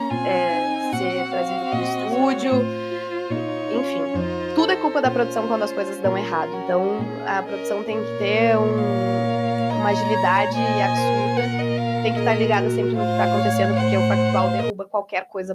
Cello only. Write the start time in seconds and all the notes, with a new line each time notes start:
0.11 A#2
0.92 A#2
1.73 A#2
2.51 A2
3.30 A#2
4.15 F2
5.04 A#2
6.04 A#2
6.99 A#2
7.90 A#2
10.56 A#2
12.96 A2
14.59 A#2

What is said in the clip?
é, ser trazido para o estúdio. Enfim, tudo é culpa da produção quando as coisas dão errado. Então, a produção tem que ter um, uma agilidade absurda, tem que estar ligada sempre no que está acontecendo, porque o factual derruba qualquer coisa